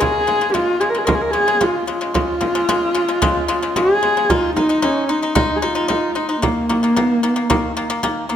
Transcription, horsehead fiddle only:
0.00 0.55 G#4 loud
0.53 0.82 F4 loud
0.80 0.91 G#4 medium
0.89 0.99 A#4 medium
0.98 1.07 G#4 medium
1.05 1.16 A#4 medium
1.14 1.23 G#4 medium
1.21 1.32 A#4 medium
1.31 1.65 G#4 loud
1.63 1.89 F4 medium
1.90 3.79 F4 loud
3.77 4.32 G#4 loud
4.31 4.56 F4 loud
4.57 4.86 D#4 medium
4.84 5.12 C#4 medium
5.11 5.58 D#4 medium
5.56 5.65 G#4 medium
5.64 6.18 F4 medium
6.17 6.41 D#4 medium
6.42 6.98 A#3 medium
6.98 7.13 B3 medium
7.13 7.29 A#3 medium
7.29 7.44 B3 medium
7.44 7.99 A#3 medium
8.30 8.36 A#3 medium

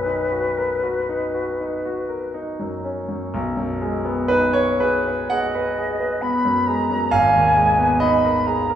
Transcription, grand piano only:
0.00 3.29 B1 soft
0.00 2.60 F#2 soft
0.00 0.22 C#4 soft
0.06 0.48 D#4 soft
0.32 0.74 F#4 soft
0.57 0.99 A#4 soft
0.83 1.25 F#4 soft
1.09 1.50 D#4 soft
1.34 1.75 F#4 soft
1.60 2.00 D#4 soft
1.85 2.25 F#4 soft
2.09 2.49 A#4 soft
2.34 2.74 D#4 soft
2.60 3.00 F#2 soft
2.84 3.24 C#4 soft
3.09 3.33 F#2 soft
3.34 7.07 B1 medium
3.57 3.95 F#2 soft
3.81 4.19 G#3 soft
4.05 4.44 B3 soft
4.28 4.70 D#4 soft
4.28 4.53 B4 medium
4.53 4.79 B4 soft
4.53 4.79 C#5 medium
4.80 5.21 G#4 medium
4.80 5.06 B4 medium
5.07 5.45 B4 medium
5.30 5.67 G#4 medium
5.30 7.11 F#5 loud
5.55 5.90 B4 medium
5.78 6.13 G#4 soft
6.00 6.35 B4 soft
6.22 6.57 B3 soft
6.45 6.80 F#2 soft
6.67 7.03 G#3 soft
6.90 7.11 F#2 soft
7.11 8.76 G#1 medium
7.11 8.00 F5 loud
7.34 7.69 D#2 soft
7.56 7.91 G#3 soft
7.78 8.14 B3 soft
8.00 8.37 D#4 medium
8.00 8.76 D#5 medium
8.25 8.60 A#4 medium
8.47 8.76 G#4 soft
8.70 8.76 A#4 medium

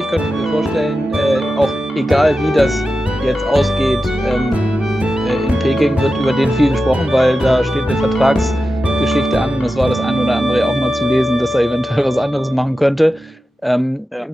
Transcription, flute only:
0.00 0.18 D5 medium
0.17 0.33 A4 medium
0.31 0.47 C#5 medium
0.45 0.66 B4 medium
0.64 0.93 A4 medium
1.14 1.40 D5 medium
1.41 1.60 D5 medium
1.61 1.88 D5 medium
2.08 2.35 F#4 medium
2.37 2.59 G4 medium
2.58 2.88 F#4 medium
2.87 3.07 A4 medium
3.06 3.22 B4 medium
3.21 3.36 C#5 medium
3.35 3.57 B4 medium
3.56 4.03 D5 loud
4.04 4.20 F#4 medium
4.18 4.34 G4 medium
4.32 4.54 F#4 medium
4.53 4.81 E4 medium
4.80 5.00 G4 medium
5.01 5.26 A4 medium
5.29 5.50 A4 medium
5.49 5.96 C#5 medium
5.97 6.12 A4 medium
6.11 6.24 C#5 medium
6.25 6.45 B4 medium
6.44 6.73 A4 medium
6.71 6.92 C#5 medium
6.94 7.06 B4 medium
7.07 7.22 D5 medium
7.20 7.43 C#5 medium
7.41 7.91 B4 medium
7.89 8.18 A4 medium
8.17 8.36 B4 medium
8.37 8.62 A4 medium
8.86 9.57 D5 medium
9.83 12.51 D5 medium

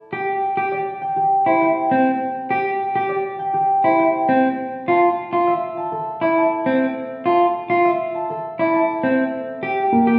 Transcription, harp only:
0.00 2.24 E5 medium
0.12 1.00 G5 soft
0.72 3.08 D5 medium
1.01 1.60 G5 medium
1.16 3.52 G4 medium
1.46 3.83 C5 soft
1.61 2.48 G5 medium
2.50 3.38 G5 medium
3.09 4.60 D5 medium
3.39 3.98 G5 medium
3.54 4.60 G4 medium
3.84 7.74 C5 medium
3.99 4.61 G5 medium
4.88 5.76 A5 medium
5.47 6.65 E5 medium
5.77 6.36 A5 medium
5.92 8.29 A4 medium
6.22 8.58 D5 medium
6.37 7.25 A5 medium
6.66 7.84 E5 medium
7.26 8.13 A5 medium
7.85 9.03 E5 medium
8.15 8.72 A5 medium
8.30 9.36 A4 medium
8.59 9.36 D5 medium
8.73 9.36 A5 medium
9.04 10.18 E5 medium
9.63 10.18 G5 medium

